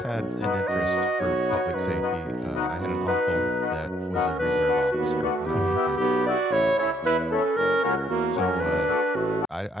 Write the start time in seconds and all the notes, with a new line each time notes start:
0.13 B1
0.41 B3 D#4 F#4 B4
0.67 F#2 F#4 D#5
0.95 B3 D#4 F#4
1.19 B1 F#4 C#5
1.49 B3 D#4 F#4
1.74 F#2 D#4 B4
2.02 B3 D#4 F#4
2.25 B1
2.54 F#3 B3 D#4 F#4
2.79 F#2 B3 F#4
3.06 B3 D#4 F#4 B4
3.31 B1
3.61 B3 D#4 F#4
3.85 F#2
4.13 B3 C#4 D#4 F#4 A#4
4.39 B1 D4 B4
4.67 B3 D4 F#4
4.92 D#2 B3 F#4
5.22 A3 B3 D4 F#4
5.45 E2 B3 G4
5.75 B3 E4 G4
5.97 B1 B3 G4
6.25 B3 E4 F#4 G4 D5
6.51 A1 E4 C#5
6.78 A3 C#4 E4 C#5
7.03 E2 E4 B4
7.30 A3 C#4 E4 A4
7.56 F#1 C#4 A#4
7.82 C#2 A#3 C#4 F#4 A#4
8.09 E2 A#3 F#4
8.35 F#2 A#3 C#4 F#4
8.40 A#4
8.60 F#1 D4 B4
8.88 A3 D4 F#4
9.15 A1 A3 F#4
9.42 A3 D4